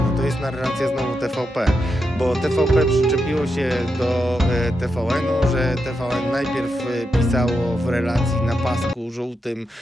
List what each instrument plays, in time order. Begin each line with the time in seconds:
Already playing: analog synth bass F3, oud C#4
0.13 darbuka ka
0.30 oud C4, darbuka ka
0.64 oud C#4, darbuka tek, frame drum
0.98 oud C#4, darbuka tek, frame drum
1.33 oud C4
1.66 analog synth bass F2, oud E4, darbuka dum, frame drum
2.02 oud F4
2.18 darbuka ka
2.35 oud G4
2.43 oud G4
2.51 oud G4, darbuka ka
2.58 oud G4
2.66 analog synth bass F2, oud G4, frame drum, darbuka dum
2.73 oud G4
2.81 oud G4
2.87 oud G4, darbuka ka
3.03 oud G#4, darbuka ka
3.09 oud G4
3.18 oud G#4
3.37 darbuka tek, frame drum
3.55 darbuka ka
3.71 oud C4, darbuka tek, frame drum
3.80 oud C4
3.88 oud C4
3.95 oud C4
4.02 oud C4
4.11 oud C4
4.39 analog synth bass F2, oud F4, frame drum, darbuka dum
4.75 darbuka ka
5.10 oud C#4
5.42 analog synth bass F3, frame drum, darbuka dum
5.60 darbuka ka
5.77 oud C4, darbuka ka
6.10 oud C#4, darbuka tek, frame drum
6.45 oud C#4, darbuka tek, frame drum
6.79 oud C4, darbuka ka
7.13 analog synth bass F2, oud A#3, darbuka dum, frame drum
7.48 oud C4, darbuka ka
7.99 darbuka ka
8.15 analog synth bass F2, oud C#4, frame drum, darbuka dum
8.33 darbuka ka
8.51 oud C#4
8.58 oud C#4
8.67 oud C#4
8.74 oud C#4
8.82 oud C#4, darbuka tek, frame drum
8.89 oud C#4